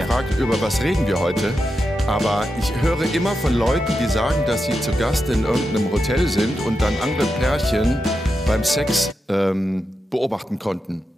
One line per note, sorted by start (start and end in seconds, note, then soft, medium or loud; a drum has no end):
0.00 0.24 G1 medium
0.00 0.11 G3 soft
0.00 0.11 B3 soft
0.00 0.11 D4 soft
0.00 floor tom medium
0.10 0.32 G2 medium
0.10 0.32 D3 medium
0.10 0.33 G3 medium
0.10 0.32 B3 medium
0.10 0.31 D4 medium
0.10 0.40 G4 medium
0.10 kick loud
0.10 closed hi-hat medium
0.32 0.49 G1 medium
0.32 0.52 G3 soft
0.32 0.52 B3 soft
0.32 0.53 D4 medium
0.32 kick medium
0.32 clap medium
0.32 closed hi-hat medium
0.42 0.72 A4 medium
0.52 0.70 G1 medium
0.52 0.74 D3 medium
0.52 0.74 G3 medium
0.52 0.73 B3 medium
0.52 0.72 D4 medium
0.52 0.98 B4 medium
0.52 snare loud
0.52 clap medium
0.52 closed hi-hat medium
0.73 0.91 G1 medium
0.73 0.93 G3 soft
0.73 0.93 B3 soft
0.73 0.94 D4 soft
0.73 0.94 G4 medium
0.73 kick medium
0.73 closed hi-hat medium
0.94 1.12 G1 medium
0.94 1.15 G2 medium
0.94 1.16 D3 medium
0.94 1.16 G3 medium
0.94 1.15 B3 medium
0.94 1.14 D4 medium
0.94 1.15 B4 medium
0.94 1.37 D5 medium
0.94 kick medium
0.94 closed hi-hat medium
1.15 1.33 F#1 medium
1.15 1.35 G3 soft
1.15 1.36 B3 soft
1.15 1.36 D4 soft
1.15 1.55 A4 medium
1.15 closed hi-hat medium
1.36 1.54 G1 medium
1.36 1.57 D3 medium
1.36 1.57 G3 medium
1.36 1.57 B3 medium
1.36 1.55 D4 medium
1.36 snare loud
1.36 clap medium
1.36 closed hi-hat medium
1.57 1.75 F#1 medium
1.57 1.78 G3 soft
1.57 1.78 B3 soft
1.57 1.78 D4 medium
1.57 1.78 G4 medium
1.57 1.68 E5 loud
1.57 kick medium
1.57 open hi-hat medium
1.78 1.96 G1 medium
1.78 1.99 G2 medium
1.78 2.00 D3 medium
1.78 2.00 G3 medium
1.78 1.99 B3 medium
1.78 1.97 D4 medium
1.78 2.08 G4 medium
1.78 2.59 D5 medium
1.78 kick loud
1.78 closed hi-hat medium
1.99 2.17 G1 medium
1.99 2.19 G3 soft
1.99 2.20 B3 soft
1.99 2.20 D4 medium
1.99 kick medium
1.99 clap medium
1.99 closed hi-hat medium
2.11 2.40 A4 medium
2.20 2.38 G1 medium
2.20 2.41 D3 medium
2.20 2.41 G3 medium
2.20 2.40 B3 medium
2.20 2.39 D4 medium
2.20 snare medium
2.20 clap medium
2.20 closed hi-hat medium
2.40 2.58 B1 medium
2.40 2.60 G3 soft
2.40 2.60 B3 medium
2.40 2.61 D4 medium
2.40 2.62 G4 medium
2.40 closed hi-hat medium
2.61 2.79 G1 medium
2.61 2.82 G2 medium
2.61 2.83 D3 medium
2.61 2.83 G3 medium
2.61 2.82 B3 medium
2.61 2.81 D4 medium
2.61 2.83 B4 medium
2.61 kick medium
2.61 closed hi-hat medium
2.82 3.00 B1 medium
2.82 3.02 G3 soft
2.82 3.03 B3 medium
2.82 3.04 D4 medium
2.82 3.23 A4 medium
2.82 kick medium
2.82 closed hi-hat medium
3.03 3.21 A1 medium
3.03 3.25 D3 medium
3.03 3.25 G3 medium
3.03 3.24 B3 medium
3.03 3.23 D4 medium
3.03 snare loud
3.03 clap medium
3.03 closed hi-hat medium
3.24 3.42 C2 medium
3.24 3.46 G3 soft
3.24 3.46 B3 medium
3.24 3.46 D4 medium
3.24 3.46 G4 medium
3.24 open hi-hat medium
3.46 3.63 D2 loud
3.46 3.67 D3 medium
3.46 3.67 F#3 medium
3.46 3.66 A3 medium
3.46 3.65 E4 medium
3.46 3.76 F#4 medium
3.46 kick loud
3.46 closed hi-hat medium
3.66 3.84 D2 medium
3.66 3.87 F#3 soft
3.66 3.88 A3 soft
3.66 3.87 E4 medium
3.66 4.06 E5 loud
3.66 kick medium
3.66 clap medium
3.66 closed hi-hat medium
3.78 4.07 A4 medium
3.87 4.05 D2 medium
3.87 4.09 D3 medium
3.87 4.09 F#3 medium
3.87 4.08 A3 medium
3.87 4.07 E4 medium
3.87 snare loud
3.87 clap medium
3.87 closed hi-hat medium
4.08 4.26 F#2 medium
4.08 4.29 F#3 soft
4.08 4.29 A3 soft
4.08 4.29 E4 medium
4.08 4.30 G4 medium
4.08 4.89 D5 loud
4.08 kick medium
4.08 closed hi-hat medium
4.29 4.47 D2 loud
4.29 4.50 D3 medium
4.29 4.51 F#3 medium
4.29 4.50 A3 medium
4.29 4.49 E4 medium
4.29 4.50 B4 medium
4.29 kick medium
4.29 closed hi-hat medium
4.50 4.68 E2 medium
4.50 4.70 F#3 soft
4.50 4.71 A3 medium
4.50 4.71 E4 medium
4.50 4.90 A4 medium
4.50 closed hi-hat medium
4.70 4.88 D2 medium
4.70 4.92 D3 medium
4.70 4.92 F#3 medium
4.70 4.92 A3 medium
4.70 4.91 E4 medium
4.70 snare loud
4.70 clap medium
4.70 closed hi-hat medium
4.92 5.10 C2 medium
4.92 5.12 F#3 soft
4.92 5.12 A3 soft
4.92 5.12 E4 medium
4.92 5.12 F#4 medium
4.92 5.17 B4 medium
4.92 kick loud
4.92 open hi-hat medium
5.12 5.30 D2 loud
5.12 5.34 D3 medium
5.12 5.34 F#3 medium
5.12 5.34 A3 medium
5.12 5.33 E4 medium
5.12 5.43 F#4 loud
5.12 6.39 A4 medium
5.12 kick loud
5.12 closed hi-hat medium
5.34 5.51 D2 medium
5.34 5.54 F#3 soft
5.34 5.54 A3 soft
5.34 5.55 E4 medium
5.34 kick medium
5.34 clap medium
5.34 closed hi-hat medium
5.45 5.76 A4 medium
5.54 5.72 D2 loud
5.54 5.76 D3 medium
5.54 5.76 F#3 medium
5.54 5.75 A3 medium
5.54 5.74 E4 medium
5.54 snare medium
5.54 clap medium
5.54 closed hi-hat medium
5.75 5.93 F#2 medium
5.75 5.95 F#3 soft
5.75 5.96 A3 soft
5.75 5.96 E4 medium
5.75 5.97 G4 medium
5.75 closed hi-hat medium
5.96 6.14 D2 loud
5.96 6.17 D3 medium
5.96 6.17 F#3 medium
5.96 6.16 A3 medium
5.96 6.15 E4 medium
5.96 6.17 A4 medium
5.96 kick medium
5.96 closed hi-hat medium
6.16 6.34 F#2 medium
6.16 6.37 F#3 medium
6.16 6.37 A3 medium
6.16 6.38 E4 medium
6.16 6.57 F#4 medium
6.16 kick medium
6.16 closed hi-hat medium
6.37 6.56 E2 medium
6.37 6.59 D3 medium
6.37 6.59 F#3 medium
6.37 6.58 A3 medium
6.37 6.57 E4 medium
6.37 snare loud
6.37 clap medium
6.37 closed hi-hat medium
6.58 6.76 D2 medium
6.58 6.79 F#3 medium
6.58 6.80 A3 medium
6.58 6.79 E4 medium
6.58 6.79 A4 medium
6.58 closed hi-hat medium
6.79 6.97 E2 loud
6.79 7.00 E3 medium
6.79 7.00 G3 medium
6.79 7.00 B3 medium
6.79 6.99 F#4 medium
6.79 7.00 G4 medium
6.79 7.23 B4 medium
6.79 kick loud
6.79 crash medium
7.00 7.20 G3 soft
7.00 7.21 B3 soft
7.00 7.21 F#4 medium
7.00 7.21 A4 medium
7.00 closed hi-hat medium
7.12 7.20 E2 medium
7.20 7.39 E2 loud
7.20 7.42 E3 medium
7.20 7.42 G3 medium
7.20 7.41 B3 medium
7.20 7.40 F#4 medium
7.20 7.43 B4 medium
7.20 7.63 D5 loud
7.20 snare loud
7.20 clap medium
7.20 closed hi-hat medium
7.41 7.60 E2 medium
7.41 7.62 G3 soft
7.41 7.63 B3 soft
7.41 7.63 F#4 soft
7.41 7.82 F#4 medium
7.41 kick medium
7.41 closed hi-hat medium
7.63 7.80 E2 loud
7.63 7.84 E3 medium
7.63 7.84 G3 medium
7.63 7.83 B3 medium
7.63 7.82 F#4 medium
7.63 8.02 E5 loud
7.63 kick medium
7.63 closed hi-hat medium
7.83 8.01 E2 loud
7.83 8.03 G3 soft
7.83 8.04 B3 soft
7.83 8.04 F#4 medium
7.83 8.05 G4 medium
7.83 kick medium
7.83 closed hi-hat medium
8.04 8.22 E2 medium
8.04 8.25 E3 medium
8.04 8.26 G3 medium
8.04 8.25 B3 medium
8.04 8.24 F#4 medium
8.04 8.44 B4 medium
8.04 8.15 E5 loud
8.04 snare loud
8.04 clap medium
8.04 closed hi-hat medium
8.25 8.43 E2 loud
8.25 8.46 G3 soft
8.25 8.45 B3 soft
8.25 8.46 F#4 medium
8.25 9.13 D5 loud
8.25 kick loud
8.25 open hi-hat medium
8.46 8.64 B1 loud
8.46 8.67 B2 medium
8.46 8.67 F#3 medium
8.46 8.67 B3 medium
8.46 8.66 D4 medium
8.46 8.68 F#4 medium
8.46 kick loud
8.46 closed hi-hat loud
8.67 8.87 F#3 soft
8.67 8.88 B3 medium
8.67 8.88 D4 medium
8.67 8.88 A4 medium
8.67 closed hi-hat medium
8.78 8.87 B1 medium
8.88 9.06 B1 loud
8.88 9.09 B2 medium
8.88 9.09 F#3 medium
8.88 9.09 B3 medium
8.88 9.08 D4 medium
8.88 9.10 B4 medium
8.88 snare loud
8.88 clap medium
8.88 closed hi-hat medium
9.09 9.13 B1 loud
9.09 9.13 B3 medium
9.09 9.13 D4 medium
9.09 9.13 F#4 medium
9.09 closed hi-hat medium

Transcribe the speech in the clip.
gefragt, über was reden wir heute. Aber ich höre immer von Leuten, die sagen, dass sie zu Gast in irgendeinem Hotel sind und dann andere Pärchen beim Sex ähm, beobachten konnten.